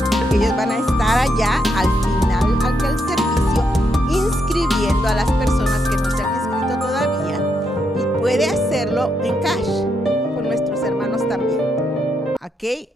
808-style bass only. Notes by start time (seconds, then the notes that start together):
Already playing: C2
0.31 C2
0.88 D#1
1.84 D#1
2.22 D#1
2.41 D#1
3.37 D#1
3.56 D#1
3.75 D#1
3.94 F1
4.90 F1
5.28 F1
5.47 F1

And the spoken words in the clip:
que ellos van a estar allá al final al- del servicio inscribiendo a las personas que no se han inscrito todavía y puede hacerlo en cash con nuestros hermanos también. ¿Ok?